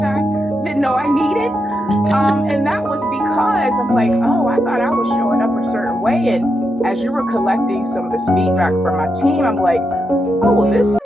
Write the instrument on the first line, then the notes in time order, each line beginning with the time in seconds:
felt piano
Already playing: G#2 D#5 G#5
0.15 D#4 G#5
0.34 D#5
0.51 C#5
0.68 D#5
0.86 D#6
1.04 B5
1.20 D#4 G#5
1.38 F#5
1.54 G#5
1.71 B5
1.88 G#2 G#5
2.04 D#5
2.20 D#4 G#5
2.36 D#5
2.53 C#5
2.69 D#5
2.85 D#6
3.02 B5
3.20 D#4 G#5
3.36 F#5
3.54 G#5
3.71 B5
3.89 A#2 F#5
4.08 C#5
4.25 C#4 F#5
4.43 C#5
4.58 B4
4.77 C#5
4.92 C#6
5.10 G#5
5.31 C#4 F#5
5.48 E5
5.67 F#5
5.86 G#5
6.05 A#2 F#5
6.23 C#5
6.42 C#4 F#5
6.61 C#5
6.80 B4
7.00 C#5
7.19 C#6
7.37 G#5
7.57 C#4 F#5
7.75 E5
7.91 F#5
8.10 G#5
8.27 F#2 F#5
8.46 C#5
8.67 A#4
8.86 F#5
9.04 F5
9.21 C#4 F#5
9.38 C#5
9.57 F#5
9.75 F5
9.91 F#5
10.09 C#4 C#5
10.26 A#4
10.43 C#2 F5
10.61 C#5
10.77 G#4
10.94 F5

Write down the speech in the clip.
I didn't know I needed. Um, and that was because I'm like, oh, I thought I was showing up a certain way. And as you were collecting some of this feedback from my team, I'm like, oh well this